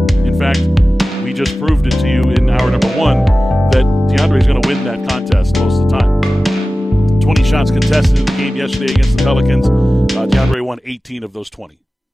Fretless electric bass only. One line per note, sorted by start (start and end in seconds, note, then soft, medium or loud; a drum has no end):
0.09 0.89 E2 loud
1.46 muted fretless electric bass stroke soft
1.68 2.29 D2 medium
2.37 2.77 B1 loud
2.82 muted fretless electric bass stroke soft
3.05 3.25 B1 loud
3.50 3.70 F#1 loud
3.73 4.53 G1 loud
5.10 muted fretless electric bass stroke soft
5.32 5.92 F1 medium
6.00 6.40 G1 loud
6.92 7.31 G#1 loud
7.37 8.17 A1 loud
8.73 muted fretless electric bass stroke soft
8.96 9.16 A1 medium
9.19 9.59 C2 loud
9.64 10.04 B1 loud
10.33 10.52 B1 loud